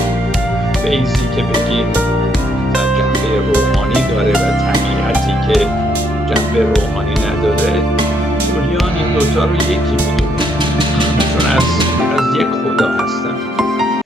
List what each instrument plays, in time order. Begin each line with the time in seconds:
Already playing: fretless electric bass A#1, felt piano A#2 F3 A#3 D4 G4, clean electric guitar A#2 A#3 D4 G4, ambient pad G4 F5 A#5 D6, grand piano F5
0.34 fretless electric bass A#1, clean electric guitar D4, grand piano F5, kick, closed hi-hat
0.74 felt piano A#3 D4 G4, clean electric guitar G4, grand piano D5, kick, closed hi-hat
1.15 clean electric guitar A#3, kick, closed hi-hat
1.54 felt piano A#3 D4 A#4, clean electric guitar G4, grand piano D5, cross-stick, closed hi-hat
1.94 fretless electric bass A#1, clean electric guitar D4, grand piano A#4, closed hi-hat
2.34 fretless electric bass C2, felt piano C3 G3 C4 D4 E4, clean electric guitar C3, ambient pad D5 C6 E6, kick, closed hi-hat
2.75 clean electric guitar D4, grand piano C5, closed hi-hat
2.95 clean electric guitar E4
3.13 felt piano C4 D4 G4, clean electric guitar D4, cross-stick, closed hi-hat
3.54 fretless electric bass C2, grand piano C5, closed hi-hat
3.74 kick
3.93 felt piano E3 C4 D4, clean electric guitar G4, grand piano E5, closed hi-hat
4.34 clean electric guitar D4, grand piano F5, closed hi-hat
4.73 felt piano E3 C4 D4, clean electric guitar G4, cross-stick, closed hi-hat
5.14 fretless electric bass C2, clean electric guitar E4, grand piano G5, closed hi-hat
5.53 fretless electric bass D2, felt piano D3 A3 D4 F4, clean electric guitar D3, ambient pad F4 D5 A5 D6, grand piano F5, kick, closed hi-hat
5.95 clean electric guitar F4, closed hi-hat
6.34 felt piano A3 D4 F4, clean electric guitar D4, cross-stick, closed hi-hat
6.75 fretless electric bass D2, clean electric guitar F4, kick, closed hi-hat
7.15 felt piano A3 D4 F4, clean electric guitar A4, kick, closed hi-hat
7.58 clean electric guitar D4, closed hi-hat
7.98 felt piano A3 D4 F4, clean electric guitar A4, cross-stick, closed hi-hat
8.40 fretless electric bass C2, clean electric guitar F4, closed hi-hat
8.79 fretless electric bass D2, felt piano A2 A3 D4 F4, clean electric guitar D3 A4, ambient pad F4 D5 A5 D6, kick, crash
9.20 clean electric guitar F4, closed hi-hat
9.58 felt piano A3 D4 F4, clean electric guitar D4, cross-stick, closed hi-hat
9.98 fretless electric bass D2, clean electric guitar A4, closed hi-hat
10.19 kick
10.38 felt piano A3 D4 F4, snare
10.59 snare
10.78 clean electric guitar F4, snare
10.99 snare
11.17 felt piano A3 D4 G4, clean electric guitar D4, snare
11.38 snare
11.57 fretless electric bass E2, clean electric guitar A4, grand piano C6, snare
11.79 snare
11.97 felt piano C3 A3 C4 F4 G4, ambient pad G4 F5 G5 C6
12.18 grand piano E6
12.39 felt piano A3 C4 F4 G4
12.78 felt piano A3 C4 F4 G4, grand piano F6
12.99 grand piano D6
13.58 felt piano A3 C4 F4 G4, grand piano C6
13.79 grand piano A#5